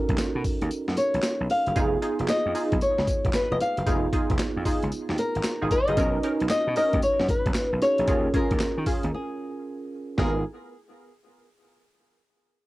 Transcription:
Already playing: C#4 D#4 F#4 A4 A#4
0.09 B1, kick, closed hi-hat
0.17 muted slap bass stroke, snare, clap, closed hi-hat, tambourine
0.35 B2
0.44 kick, open hi-hat, tambourine
0.61 D#2, closed hi-hat
0.71 closed hi-hat, tambourine
0.88 F#2, snare
0.97 C#5, closed hi-hat, tambourine
1.14 B1, closed hi-hat
1.22 muted slap bass stroke, snare, clap, closed hi-hat, tambourine
1.40 B1
1.50 F5, open hi-hat, tambourine
1.66 F#1, closed hi-hat
1.76 F1 B3 D#4 F4 G#4, kick, closed hi-hat, tambourine
2.02 D#4 F4 G#4, closed hi-hat
2.19 F1, closed hi-hat
2.28 D#5, snare, clap, closed hi-hat, tambourine
2.46 F2
2.55 D#4 F4 G#4, open hi-hat, tambourine
2.72 B1, kick, closed hi-hat
2.81 C#5, closed hi-hat, tambourine
2.98 C#2, snare
3.07 kick, closed hi-hat, tambourine
3.25 F1, kick, closed hi-hat
3.33 B4, snare, clap, closed hi-hat, tambourine
3.51 F1 D#5
3.61 F5, closed hi-hat, tambourine
3.77 F#1, closed hi-hat
3.86 F1 B3 D#4 F4 G#4, kick, closed hi-hat, tambourine
4.13 D#4 F4 G#4, kick, closed hi-hat
4.30 F1, kick, closed hi-hat
4.39 snare, clap, closed hi-hat, tambourine
4.56 F2
4.65 D#4 F4 G#4, kick, open hi-hat, tambourine
4.83 C#2, closed hi-hat
4.92 closed hi-hat, tambourine
5.09 D#2, snare
5.18 A#4, closed hi-hat, tambourine
5.35 G#1, closed hi-hat
5.43 snare, clap, closed hi-hat, tambourine
5.62 G#1 D#4 F4 G#4
5.71 D#5, kick, closed hi-hat, tambourine
5.88 F#1 D#4 F4 G#4, closed hi-hat
5.97 B1 C#4 D#4 F#4 A#4 B4, kick, closed hi-hat, tambourine
6.23 C#4 D#4 A#4, closed hi-hat
6.40 B1, closed hi-hat
6.49 D#5, muted slap bass stroke, snare, clap, closed hi-hat, tambourine
6.67 B2
6.76 C#4 D#4 A#4 D#5, open hi-hat, tambourine
6.93 D#2, kick, closed hi-hat
7.02 C#5, closed hi-hat, tambourine
7.20 F#2, snare
7.29 B4, kick, closed hi-hat, tambourine
7.46 B1, kick, closed hi-hat
7.54 muted slap bass stroke, snare, clap, closed hi-hat, tambourine
7.69 B1 A#4
7.82 C#4 D#4 F#4 G#4 C#5, closed hi-hat, tambourine
7.98 A#1, closed hi-hat
8.07 D#2 C#4 F4 G#4 A#4, kick, closed hi-hat, tambourine
8.34 C#4 F4 G#4 A#4, kick, closed hi-hat
8.51 D#2, kick, closed hi-hat
8.59 muted slap bass stroke, snare, clap, closed hi-hat, tambourine
8.78 D#3
8.86 C#4 F4 G#4, kick, open hi-hat, tambourine
9.03 D#2, closed hi-hat
9.14 G#4
10.18 G#1 B3 D#4 F4 G#4 A#4, kick, snare

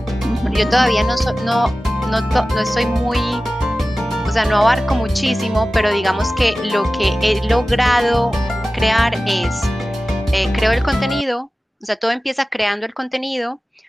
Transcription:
Already playing: B1 A#2 D5
0.07 G3 D4 F4 A#4 D5 G5, cross-stick
0.21 F4 A#4 D5 G5, cross-stick, closed hi-hat
0.36 A#4 D5 G5, kick, closed hi-hat
0.55 C2 C3 G3 A#3 D#4 A#4 C5 D#5, kick, cross-stick, closed hi-hat
0.72 D5, closed hi-hat
0.86 D#4 A#4 C5 D#5, cross-stick, closed hi-hat
1.01 G3 A#3 D#4 A#4 C5 D#5, kick
1.20 G2 C3, kick, cross-stick, closed hi-hat
1.37 A#4 C5 D#5, cross-stick
1.51 G3 A#3 D#4 A#4 C5 D#5, closed hi-hat
1.66 kick, cross-stick
1.85 C2 C3 F3 A3 D#4 F4 A4 C5 D#5, kick, closed hi-hat
2.02 A4, cross-stick, closed hi-hat
2.16 F4 A4 C5 D#5, closed hi-hat
2.31 F3 A3 D#4 F4 A4 C5 D#5, kick, cross-stick, closed hi-hat
2.49 C2 C3 C5, kick, closed hi-hat
2.67 A4 C5 D#5, cross-stick, closed hi-hat
2.81 F3 A3 D#4 F4 A4 C5 D#5, cross-stick, closed hi-hat
2.95 A4 C5 D#5, kick, closed hi-hat
3.11 A#1 A#2 F3 A#4 D5, kick, cross-stick, closed hi-hat
3.15 D4 C5 D5 F5 A5
3.32 A#4, closed hi-hat
3.45 A#4 D5 F5 A5, cross-stick, closed hi-hat
3.60 F3 A3 D4 A#4 C5 D5 F5 A5, kick, closed hi-hat
3.79 B1 F2 D5, kick, cross-stick, closed hi-hat
3.97 F3 A3 D4 A#4 D5 F5 A5, cross-stick, closed hi-hat
4.10 A#4 D5 F5 A5, closed hi-hat
4.25 A4, kick, cross-stick
4.44 C2 C3 G3 A#3 E4 A#4 C5 D5 E5, kick, closed hi-hat
4.61 cross-stick
4.75 E4 A#4 C5 E5, closed hi-hat
4.90 G3 A#3 E4 A#4 C5 E5, kick, cross-stick
5.09 G2, kick, closed hi-hat
5.26 G3 A#3 E4 A#4 C5 E5, cross-stick
5.39 E4 A#4 C5 E5, cross-stick, closed hi-hat
5.55 A#4 C5 E5, kick, closed hi-hat
5.74 F2 F3 C4 D#4 F4 A4 C5 D#5, kick, cross-stick, closed hi-hat
5.91 A#4, closed hi-hat
6.05 F4 A4 A#4 C5 D#5, cross-stick, closed hi-hat
6.19 C4 D#4 F4 A4 C5 D#5, kick
6.38 C3 F3 D#5, kick, cross-stick, closed hi-hat
6.55 C4 D#4 A4 C5 D5 D#5, cross-stick
6.70 F4 A4 C5 D#5, closed hi-hat
6.84 kick, cross-stick
7.03 C2 F3 C4 D#4 F4 A4 C5 D#5, kick, closed hi-hat
7.21 cross-stick, closed hi-hat
7.34 F4 A4 C5 D#5, closed hi-hat
7.49 C4 D#4 F4 A4 C5 D#5, kick, cross-stick, closed hi-hat
7.68 C2 C3, kick, closed hi-hat
7.85 D#2 C4 D#4 A4 C5 D#5, cross-stick, closed hi-hat
7.99 D2 F4 A4 C5 D#5, cross-stick, closed hi-hat
8.11 C2 D#5, kick, closed hi-hat
8.15 A4 C5
8.32 A#1 A#2 G3 C4 D4 A#4 D5 G5, kick, cross-stick, closed hi-hat
8.50 F5, closed hi-hat
8.64 D4 A#4 D5 G5, cross-stick, closed hi-hat
8.78 G3 C4 D4 A#4 D5 G5 A5, kick, closed hi-hat
8.98 A#2 F3, kick, cross-stick, closed hi-hat
9.15 G3 C4 D4 A#4 D5 G5, cross-stick, closed hi-hat
9.29 D4 A#4 D5 G5, closed hi-hat
9.43 F5, kick, cross-stick
9.62 A#1 A#2 G3 D4 F4 A#4 D5 G5, kick, closed hi-hat
9.80 cross-stick
9.93 F4 A#4 D5 G5, closed hi-hat
10.08 G3 D4 F4 A#4 D5 G5, kick, cross-stick
10.27 B1 A#2, kick, closed hi-hat
10.44 G3 D4 F4 A#4 D5 G5, cross-stick
10.58 F4 A#4 D5 G5, cross-stick, closed hi-hat
10.73 A#4 D5 G5, kick, closed hi-hat
10.92 C2 C3 G3 A#3 E4 A#4 C5 E5, kick, cross-stick, closed hi-hat
11.09 F5, closed hi-hat

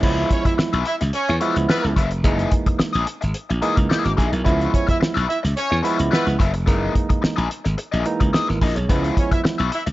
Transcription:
Already playing: A#3
0.03 C#2 F3 G#3 B3 C#4 E4 F4 B4 E5, kick, crash
0.31 C#4 C#5, kick, closed hi-hat
0.45 E4 E5, muted overdriven electric guitar stroke, muted slap bass stroke, kick, closed hi-hat
0.58 muted overdriven electric guitar stroke, muted slap bass stroke, snare
0.73 B1 C#4 F4 B4 E5, closed hi-hat
0.85 E4 E5, muted overdriven electric guitar stroke, closed hi-hat
1.01 C#2, muted overdriven electric guitar stroke, snare, closed hi-hat
1.13 C#4 C#5, closed hi-hat
1.29 E2, muted overdriven electric guitar stroke, closed hi-hat
1.41 F3 G#3 B3 C#4 E4 F4 B4 E5, closed hi-hat
1.55 C#2, muted overdriven electric guitar stroke, closed hi-hat
1.69 B3 C#4 F4 B4 E5, snare
1.84 C#2, muted overdriven electric guitar stroke, snare
1.96 F#1 C#4 F4 B4 E5, kick, closed hi-hat
2.11 F1, muted overdriven electric guitar stroke, closed hi-hat
2.24 F#1 E3 G#3 A#3 D#4 E4 G#4 D#5, kick, closed hi-hat
2.39 closed hi-hat
2.52 kick, closed hi-hat
2.66 muted slap bass stroke, muted overdriven electric guitar stroke, kick, closed hi-hat
2.79 muted overdriven electric guitar stroke, muted slap bass stroke, snare
2.93 A#1 A#3 E4 G#4 D#5, closed hi-hat
3.07 muted overdriven electric guitar stroke, closed hi-hat
3.21 G#1, muted overdriven electric guitar stroke, closed hi-hat
3.34 closed hi-hat
3.50 A#1, muted overdriven electric guitar stroke, closed hi-hat
3.62 E3 G#3 A#3 D#4 E4 G#4 D#5, closed hi-hat
3.77 C#2, muted overdriven electric guitar stroke, kick, closed hi-hat
3.90 A#3 E4 G#4 D#5, snare
4.05 G#1 C#4, muted overdriven electric guitar stroke, snare, closed hi-hat
4.17 A#1 A#3 D#4 E4 G#4 D#5, kick, closed hi-hat
4.32 B1 E4 A#4, muted overdriven electric guitar stroke, closed hi-hat
4.45 C#2 E3 G#3 B3 C#4 E4 F4 B4 E5, kick, closed hi-hat
4.51 F3
4.61 closed hi-hat
4.74 C#4 C#5, kick, closed hi-hat
4.87 E4 E5, muted overdriven electric guitar stroke, muted slap bass stroke, kick, closed hi-hat
5.00 muted overdriven electric guitar stroke, muted slap bass stroke, snare
5.14 B1 C#4 F4 B4 E5, closed hi-hat
5.28 E4 E5, muted overdriven electric guitar stroke, closed hi-hat
5.43 C#2, muted overdriven electric guitar stroke, snare, closed hi-hat
5.56 C#4 C#5, closed hi-hat
5.70 E2, muted overdriven electric guitar stroke
5.83 F3 G#3 B3 C#4 E4 F4 B4 E5, closed hi-hat
5.97 C#2, muted overdriven electric guitar stroke, closed hi-hat
6.11 B3 C#4 F4 B4 E5, snare
6.26 C#2, muted overdriven electric guitar stroke, snare, closed hi-hat
6.39 F#1 C#4 F4 B4 E5, kick, closed hi-hat
6.54 F1, muted overdriven electric guitar stroke, closed hi-hat
6.66 F#1 E3 G#3 A#3 D#4 E4 G#4 A#4 D#5, kick, closed hi-hat
6.95 kick, closed hi-hat
7.09 muted overdriven electric guitar stroke, muted slap bass stroke, kick, closed hi-hat
7.22 muted overdriven electric guitar stroke, muted slap bass stroke, snare
7.36 A#1 E4 G#4 A#4 D#5, closed hi-hat
7.49 muted overdriven electric guitar stroke, closed hi-hat
7.65 G#1, muted overdriven electric guitar stroke, snare, closed hi-hat
7.78 muted overdriven electric guitar stroke, closed hi-hat
7.92 A#1 E4 G#4 A#4 D#5, closed hi-hat
8.05 E3 G#3 A#3 D#4, muted overdriven electric guitar stroke, closed hi-hat
8.20 C#2, muted overdriven electric guitar stroke, kick, closed hi-hat
8.33 D#4 E4 G#4 A#4 D#5, snare
8.48 G#1 E4 A#4, muted overdriven electric guitar stroke, snare
8.62 A#1 E4 G#4 A#4 D#5, kick, open hi-hat
8.76 B1 G#4 C#5, muted overdriven electric guitar stroke, closed hi-hat
8.89 C#2 F3 G#3 B3 C#4 E4 F4 B4 E5, kick, closed hi-hat
9.04 closed hi-hat
9.17 C#4 C#5, kick, closed hi-hat
9.31 E4 E5, muted overdriven electric guitar stroke, muted slap bass stroke, kick, closed hi-hat
9.44 muted overdriven electric guitar stroke, muted slap bass stroke, snare
9.58 B1 C#4 F4 B4 E5, closed hi-hat
9.71 E4 E5, muted overdriven electric guitar stroke, closed hi-hat
9.86 C#2, muted overdriven electric guitar stroke, snare, closed hi-hat

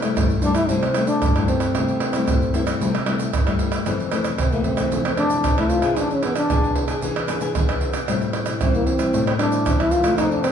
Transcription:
Already playing: C3
0.02 G3 A3 E4, pandeiro, tamborim, shaker
0.17 G2, pandeiro, tamborim, shaker, surdo
0.30 pandeiro, shaker
0.42 G3 A3 D4 E4, pandeiro, shaker
0.55 E4, pandeiro, tamborim, shaker
0.69 C3 G3 A3 C4 E4, pandeiro, shaker, surdo
0.83 pandeiro, tamborim, shaker
0.94 G3 A3 E4, pandeiro, tamborim, shaker
1.07 D4, pandeiro, shaker
1.22 G2, pandeiro, tamborim, shaker, surdo
1.36 G3 A3 E4, pandeiro, tamborim, shaker
1.48 C4, pandeiro
1.60 pandeiro, tamborim, shaker
1.75 C3 G3 A3 E4, pandeiro, tamborim, shaker, surdo
1.88 pandeiro, shaker
2.00 pandeiro, tamborim
2.13 G3 A3 E4, pandeiro, tamborim, shaker
2.28 G2, pandeiro, tamborim, shaker, surdo
2.42 pandeiro, shaker
2.54 G3 A3 E4, pandeiro, shaker
2.67 pandeiro, tamborim, shaker
2.81 C3 G3 A3 E4, pandeiro, shaker, surdo
2.95 pandeiro, tamborim, shaker
3.06 G3 A3 E4, pandeiro, tamborim
3.19 pandeiro, shaker
3.33 G2, pandeiro, tamborim, shaker, surdo
3.47 G3 A3 E4, pandeiro, tamborim, shaker
3.59 pandeiro
3.72 pandeiro, tamborim, shaker
3.86 F2 E3 A3 C4, pandeiro, tamborim, shaker, surdo
4.00 pandeiro, shaker
4.12 E3 A3 C4, pandeiro, tamborim, shaker
4.24 pandeiro, tamborim, shaker
4.38 C3 C4, pandeiro, tamborim, shaker, surdo
4.52 E3 A3 A#3 C4, pandeiro, shaker
4.64 C4, pandeiro, surdo
4.77 E3 A3 C4, pandeiro, tamborim, shaker
4.92 F2, pandeiro, shaker, surdo
5.05 C4, pandeiro, tamborim, shaker
5.17 E3 A3 C4 D4, pandeiro, tamborim
5.30 pandeiro, shaker
5.44 C3, pandeiro, tamborim, shaker, surdo
5.58 E3 A3 C4 E4, pandeiro, tamborim, shaker
5.69 F4, pandeiro, shaker
5.82 B3 D4 G#4, pandeiro, tamborim, shaker
5.96 E3 D4, pandeiro, tamborim, shaker, surdo
6.11 C#4, pandeiro, shaker
6.23 B3 D4 G#4, pandeiro, tamborim
6.36 D4, pandeiro, tamborim, shaker
6.50 B2 B3 D4 G#4, pandeiro, tamborim, shaker, surdo
6.64 pandeiro, shaker
6.76 pandeiro
6.88 B3 D4 G#4, pandeiro, tamborim, shaker
7.02 E3 B3 D4 G#4, pandeiro, shaker, surdo
7.16 pandeiro, tamborim, shaker
7.28 B3 D4 G#4, pandeiro, tamborim, shaker
7.41 B3 D4 G#4, pandeiro, shaker
7.55 B2 B3 D4 G#4, pandeiro, tamborim, shaker, surdo
7.69 pandeiro, tamborim, shaker
7.81 pandeiro
7.93 pandeiro, tamborim, shaker
8.08 A2 G3 C4 E4, pandeiro, tamborim, shaker, surdo
8.22 pandeiro, shaker
8.33 pandeiro, tamborim
8.46 pandeiro, tamborim, shaker
8.61 E3 G3 C4 E4, pandeiro, tamborim, shaker, surdo
8.75 A#3, pandeiro, shaker
8.87 C4, pandeiro
8.99 G3 C4 E4, pandeiro, tamborim, shaker
9.13 A2, pandeiro, shaker, surdo
9.27 C4, pandeiro, tamborim, shaker
9.39 G3 C4 D4 E4, pandeiro, tamborim
9.52 pandeiro, shaker
9.66 E3 G3 C4 E4, pandeiro, tamborim, shaker, surdo
9.79 E4, pandeiro, tamborim, shaker
9.91 F4, pandeiro, shaker
10.04 D#3 A3 C4, pandeiro, tamborim, shaker
10.18 F2 D#4, pandeiro, tamborim, shaker, surdo
10.31 D4, pandeiro, shaker
10.43 C4, pandeiro, tamborim, shaker

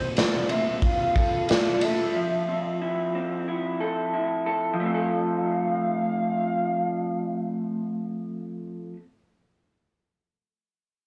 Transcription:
Already playing: A#2 F3 C4 A4 C5
0.16 F4 D5, snare, ride
0.49 C4 E5, ride
0.82 F4 F5, kick, ride
1.15 A4, kick, ride
1.48 F4 D5, snare, ride
1.81 A4 E5, ride
2.15 F3
2.48 C4
2.82 E4
3.15 C4
3.48 E4
3.80 A4
4.14 E4
4.46 A4
4.74 F3
4.80 A3 F5
4.85 C4
4.94 A4

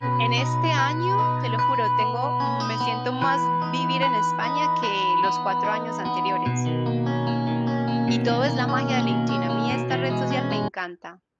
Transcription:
Already playing: B2 F#3 F#4 B4
0.37 D#4
0.78 B4
1.18 D#4
1.59 B4
2.00 B3
2.40 C#4
2.60 D#4
2.81 B3
3.21 E3 B4
3.62 D#4
4.03 B4
4.43 D#4
4.83 B4
5.24 B3
5.64 D#4
6.05 B3
6.46 B2
6.66 D#3
6.86 A#3
7.06 C#4
7.27 A#3
7.47 D#3
7.67 C#4
7.88 A#3
8.08 B2
8.28 D#3
8.48 A#3
8.68 C#4
8.89 A#3
9.09 D#3
9.29 C#4
9.49 A#3
9.70 B2
9.90 E3
10.10 G#3
10.31 C#4
10.51 G#3

